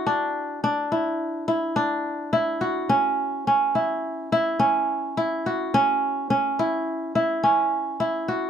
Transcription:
X:1
M:5/4
L:1/8
Q:1/4=106
K:C#phr
V:1 name="Kora"
D2 D E2 E D2 E F | C2 C E2 E C2 E F | C2 C E2 E C2 E F |]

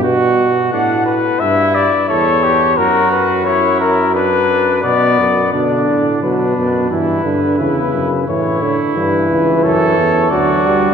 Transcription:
X:1
M:4/4
L:1/8
Q:1/4=88
K:Bphr
V:1 name="Trumpet"
z2 f B e d ^c2 | ^A B ^c A B2 d2 | d2 B2 B4 | ^c2 B2 c2 d2 |]
V:2 name="Trumpet"
F2 D z E2 A G | F2 E2 D2 B,2 | D2 D2 E2 E2 | E4 A2 F2 |]
V:3 name="Trombone" clef=bass
z8 | z8 | D,2 F, B,, E, D, ^C,2 | E, D, E,4 F, G, |]
V:4 name="Bass trombone" clef=bass
B,,2 A,,2 G,, z E,,2 | F,,6 B,, F,, | B,, A,, B,, F,, G,, G,, E,, F,, | A,,2 G,, ^C,, F,, E,, D,,2 |]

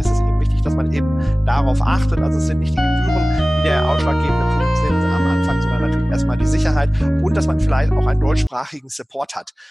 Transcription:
X:1
M:7/8
L:1/8
Q:1/4=99
K:Abmix
V:1 name="Soprano saxophone"
z6 z | z2 g f e2 B- | B c B4 z | z6 z |]
V:2 name="Grand piano"
F2 E C2 D C | E2 D E2 G E | F2 E D2 E D | E2 D E2 G E |]
V:3 name="Fingered electric bass" clef=bass
A,,,2 E,,2 A,,,3 | E,,2 B,,,2 E,,3 | B,,,2 F,,2 B,,,3 | A,,,2 E,,2 A,,,3 |]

